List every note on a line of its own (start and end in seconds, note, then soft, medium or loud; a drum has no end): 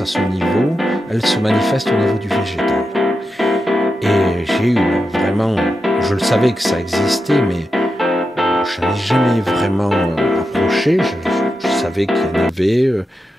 0.15 0.24 G2 medium
0.15 0.24 F3 medium
0.15 0.24 B3 medium
0.15 0.25 D4 loud
0.25 muted clean electric guitar stroke soft
0.41 0.63 G2 medium
0.41 0.62 F3 medium
0.41 0.62 B3 medium
0.41 0.62 D4 medium
0.79 0.96 G2 medium
0.79 0.95 F3 medium
0.79 0.95 B3 medium
0.79 0.95 D4 medium
0.96 muted clean electric guitar stroke soft
1.23 1.34 G2 medium
1.23 1.34 F3 medium
1.23 1.34 B3 loud
1.23 1.33 D4 loud
1.50 1.71 C3 medium
1.50 1.71 G3 medium
1.50 1.71 A#3 loud
1.50 1.70 E4 loud
1.86 2.09 C3 medium
1.86 2.10 G3 medium
1.86 2.10 A#3 medium
1.86 2.10 E4 loud
2.31 2.40 C3 medium
2.31 2.40 G3 medium
2.31 2.41 A#3 medium
2.31 2.41 E4 medium
2.41 muted clean electric guitar stroke medium
2.58 2.80 C3 medium
2.58 2.79 G3 medium
2.58 2.79 A#3 medium
2.58 2.79 E4 medium
2.95 3.13 C3 medium
2.95 3.12 G3 medium
2.95 3.12 A#3 medium
2.95 3.12 E4 medium
3.13 muted clean electric guitar stroke medium
3.39 3.56 C3 medium
3.39 3.56 G3 medium
3.39 3.56 A#3 medium
3.39 3.55 E4 loud
3.67 3.88 C3 medium
3.67 3.88 G3 medium
3.67 3.88 A#3 medium
3.67 3.88 E4 loud
4.04 4.27 C3 medium
4.04 4.27 G3 medium
4.04 4.27 A#3 medium
4.04 4.27 E4 medium
4.49 4.60 C3 medium
4.49 4.59 G3 medium
4.49 4.59 A#3 medium
4.49 4.59 E4 loud
4.58 muted clean electric guitar stroke soft
4.76 4.97 G2 medium
4.76 4.97 F3 medium
4.76 4.97 B3 medium
4.76 4.96 D4 medium
5.14 5.31 G2 medium
5.14 5.30 F3 medium
5.14 5.30 B3 medium
5.14 5.29 D4 medium
5.30 muted clean electric guitar stroke medium
5.57 5.68 G2 medium
5.57 5.68 F3 medium
5.57 5.68 B3 medium
5.57 5.67 D4 medium
5.84 6.05 C3 medium
5.84 6.05 G3 medium
5.84 6.05 A#3 medium
5.84 6.05 E4 medium
6.21 6.44 C3 medium
6.21 6.44 G3 medium
6.21 6.44 A#3 medium
6.21 6.44 E4 medium
6.65 6.74 C3 medium
6.65 6.74 G3 medium
6.65 6.74 A#3 medium
6.65 6.75 E4 medium
6.76 muted clean electric guitar stroke medium
6.93 7.14 C3 medium
6.93 7.14 G3 medium
6.93 7.13 A#3 medium
6.93 7.13 E4 medium
7.30 7.47 C3 medium
7.30 7.46 G3 medium
7.30 7.46 A#3 medium
7.30 7.45 E4 medium
7.47 muted clean electric guitar stroke medium
7.73 7.85 C3 medium
7.73 7.84 G3 medium
7.73 7.84 A#3 medium
7.73 7.84 E4 medium
8.00 8.22 F3 medium
8.00 8.22 C4 medium
8.00 8.21 D#4 medium
8.00 8.21 A4 medium
8.37 8.60 F3 medium
8.37 8.61 C4 medium
8.37 8.61 D#4 medium
8.37 8.61 A4 loud
8.82 8.91 F3 medium
8.82 8.92 C4 medium
8.82 8.92 D#4 medium
8.82 8.92 A4 loud
8.92 muted clean electric guitar stroke soft
9.10 9.31 F3 medium
9.10 9.31 C4 medium
9.10 9.31 D#4 medium
9.10 9.31 A4 loud
9.47 9.64 F3 medium
9.47 9.64 C4 medium
9.47 9.64 D#4 medium
9.47 9.63 A4 medium
9.65 muted clean electric guitar stroke medium
9.91 10.02 F3 medium
9.91 10.02 C4 medium
9.91 10.02 D#4 medium
9.91 10.02 A4 medium
10.18 10.39 C3 medium
10.18 10.39 G3 medium
10.18 10.39 A#3 medium
10.18 10.38 E4 loud
10.55 10.78 C3 medium
10.55 10.78 G3 medium
10.55 10.78 A#3 loud
10.55 10.78 E4 medium
10.99 11.08 C3 medium
10.99 11.08 G3 medium
10.99 11.08 A#3 medium
10.99 11.09 E4 medium
11.25 11.47 C3 medium
11.25 11.47 G3 medium
11.25 11.47 A#3 medium
11.25 11.47 E4 medium
11.64 11.81 C3 medium
11.64 11.81 G3 medium
11.64 11.80 A#3 medium
11.64 11.80 E4 medium
11.81 muted clean electric guitar stroke soft
12.09 12.24 C3 medium
12.09 12.24 G3 medium
12.09 12.24 A#3 medium
12.09 12.24 E4 medium
12.34 12.49 C3 medium
12.34 12.49 G3 medium
12.34 12.49 A#3 medium
12.34 12.49 E4 loud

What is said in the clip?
à ce niveau, elle se manifeste au niveau du végétal. Et j'ai eu là vraiment, je le savais que ça existait, mais euh, j'en ai jamais vraiment euh, approché. Je, savais qu'il y en avait,